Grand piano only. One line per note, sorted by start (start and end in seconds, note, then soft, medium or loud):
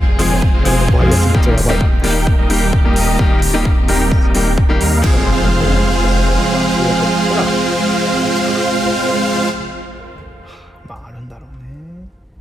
0.19 0.31 F3 medium
0.19 0.31 G#3 medium
0.19 0.31 C4 medium
0.19 0.31 G#4 medium
0.65 0.77 F3 medium
0.65 0.77 G#3 medium
0.65 0.77 C4 medium
0.65 0.77 G#4 medium
0.99 1.31 F3 medium
0.99 1.32 G#3 medium
0.99 1.32 C4 medium
0.99 1.32 G#4 medium
1.34 1.53 D#3 medium
1.34 1.53 G3 medium
1.34 1.53 A#3 medium
1.34 1.54 G4 medium
1.69 1.81 D#3 medium
1.69 1.81 G3 medium
1.69 1.81 A#3 medium
1.69 1.81 G4 loud
2.03 2.15 D#3 medium
2.03 2.15 G3 medium
2.03 2.16 A#3 medium
2.03 2.16 G4 medium
2.49 2.61 D#3 medium
2.49 2.62 G3 medium
2.49 2.62 A#3 medium
2.49 2.62 G4 medium
2.84 3.16 D#3 medium
2.84 3.16 G3 medium
2.84 3.17 A#3 medium
2.84 3.17 G4 medium
3.19 3.38 D#3 medium
3.19 3.38 G3 medium
3.19 3.38 A#3 medium
3.19 3.38 G4 medium
3.53 3.65 D#3 medium
3.53 3.65 G3 medium
3.53 3.66 A#3 medium
3.53 3.66 G4 loud
3.88 4.00 D#3 medium
3.88 4.00 G3 medium
3.88 4.00 A#3 medium
3.88 4.00 G4 medium
4.34 4.46 D#3 medium
4.34 4.46 G3 medium
4.34 4.46 A#3 medium
4.34 4.47 G4 medium
4.69 4.81 D#3 medium
4.69 4.81 G3 medium
4.69 4.81 A#3 medium
4.69 4.81 G4 loud
5.02 9.91 F3 medium
5.02 9.92 G#3 medium
5.02 9.93 C4 medium
5.02 9.95 G#4 medium